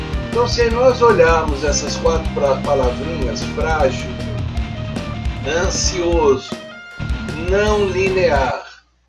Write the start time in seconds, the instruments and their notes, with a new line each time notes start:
Already playing: fingered electric bass D#1, distorted electric guitar D#2 A#2 D#3, overdriven electric guitar G3 G4, lead electric guitar G4 A#4
0.13 distorted electric guitar D#2 A#2, lead electric guitar A#4 D5, kick, ride
0.23 distorted electric guitar D#2 A#2
0.32 fingered electric bass D#1, distorted electric guitar D#2 A#2, lead electric guitar A#4 D#5, snare, ride
0.51 fingered electric bass D#1, distorted electric guitar D#2 A#2, lead electric guitar D5 F5, kick, ride
0.61 distorted electric guitar D#2 A#2, kick
0.70 fingered electric bass D#1, distorted electric guitar D#2 A#2, lead electric guitar A#4 D#5, kick, ride
0.90 fingered electric bass D#1, distorted electric guitar D#2 A#2, lead electric guitar D#5 G5, ride
1.00 distorted electric guitar D#2 A#2
1.09 fingered electric bass D#1, distorted electric guitar D#2 A#2, snare, ride
1.29 fingered electric bass D1, distorted electric guitar D#2 A#2, kick, ride
1.38 distorted electric guitar D#2 A#2
1.48 fingered electric bass C2, distorted electric guitar C3 G3 C4, overdriven electric guitar D#4 G4 C5, kick, crash
1.68 fingered electric bass C2, distorted electric guitar C3 G3, lead electric guitar G4 C5, kick, ride
1.77 distorted electric guitar C3 G3
1.87 fingered electric bass C2, distorted electric guitar C3 G3, snare, ride
2.06 fingered electric bass C2, distorted electric guitar C3 G3, lead electric guitar D#5 G5, kick, ride
2.16 distorted electric guitar C3 G3, kick
2.25 fingered electric bass C2, distorted electric guitar C3 G3, lead electric guitar C5 F5, kick, ride
2.44 fingered electric bass C2, distorted electric guitar C3 G3, ride
2.55 distorted electric guitar C3 G3
2.64 fingered electric bass F1, distorted electric guitar C3 G3, lead electric guitar A#4 D#5, snare, ride
2.83 fingered electric bass D#1, distorted electric guitar D#2 A#2 D#3, overdriven electric guitar G3 G4, kick, crash
2.93 distorted electric guitar D#2 A#2
3.03 fingered electric bass D#1, distorted electric guitar D#2 A#2, lead electric guitar A#4 D#5
3.22 distorted electric guitar D#2 A#2, kick, ride
3.32 distorted electric guitar D#2 A#2
3.41 fingered electric bass D#1, distorted electric guitar D#2 A#2, lead electric guitar G4 A#4, snare, ride
3.61 fingered electric bass D#1, distorted electric guitar D#2 A#2, kick, ride
3.70 distorted electric guitar D#2 A#2, kick
3.80 fingered electric bass D#1, distorted electric guitar D#2 A#2, lead electric guitar A#4 D#5, kick, ride
3.99 fingered electric bass D#1, distorted electric guitar D#2 A#2, ride
4.09 distorted electric guitar D#2 A#2
4.19 fingered electric bass D#1, distorted electric guitar D#2 A#2, snare
4.38 fingered electric bass D#1, distorted electric guitar D#2 A#2, floor tom
4.48 distorted electric guitar D#2 A#2
4.55 fingered electric bass D1, distorted electric guitar D2 A2, lead electric guitar F5, kick, china
4.67 fingered electric bass D1, distorted electric guitar D2 A2
4.75 fingered electric bass D1, distorted electric guitar D2 A2, lead electric guitar D#5
4.87 fingered electric bass D1, distorted electric guitar D2 A2
4.96 fingered electric bass F1, distorted electric guitar F2 C3, lead electric guitar D5, snare, china
5.06 fingered electric bass D1, distorted electric guitar D2 A2
5.14 fingered electric bass D1, distorted electric guitar D2 A2, lead electric guitar F5
5.25 fingered electric bass D1, distorted electric guitar D2 A2, kick
5.35 fingered electric bass D1, distorted electric guitar D2 A2, china
5.44 fingered electric bass F1, distorted electric guitar F2 C3
5.54 fingered electric bass D1, distorted electric guitar D2 A2, lead electric guitar D5
5.64 fingered electric bass G1, distorted electric guitar G2 D3, kick
5.73 fingered electric bass D1, distorted electric guitar D2 A2, snare, china
5.83 fingered electric bass D1, distorted electric guitar D2 A2 D3, kick
5.92 lead electric guitar D#5
6.03 fingered electric bass D1, distorted electric guitar D2 A2
6.12 fingered electric bass D1, distorted electric guitar D2 A2, lead electric guitar F5, kick, china
6.22 fingered electric bass D1, distorted electric guitar D2 A2
6.50 lead electric guitar D#5, snare, china
6.71 lead electric guitar F5
6.91 china
7.00 fingered electric bass D1, distorted electric guitar D2 A2
7.10 fingered electric bass E1, distorted electric guitar E2 B2, kick
7.19 fingered electric bass D1, distorted electric guitar D2 A2
7.28 fingered electric bass D1, distorted electric guitar D2 A2, snare, china
7.39 fingered electric bass D1, distorted electric guitar D2 A2
7.48 fingered electric bass D1, distorted electric guitar D2 A2, kick
7.57 fingered electric bass D1, distorted electric guitar D2 A2
7.67 fingered electric bass D1, distorted electric guitar D2 A2, lead electric guitar D5, kick, crash, china
7.78 fingered electric bass D1, distorted electric guitar D2 A2
7.87 fingered electric bass D1, distorted electric guitar D2 A2, lead electric guitar C5
7.97 fingered electric bass D1, distorted electric guitar D2 A2
8.06 fingered electric bass F1, distorted electric guitar F2 C3, snare, china
8.17 fingered electric bass D1, distorted electric guitar D2 A2
8.27 fingered electric bass D1, distorted electric guitar D2 A2, lead electric guitar D5
8.36 fingered electric bass D1, distorted electric guitar D2 A2, kick
8.45 fingered electric bass D1, distorted electric guitar D2 A2, lead electric guitar F5, china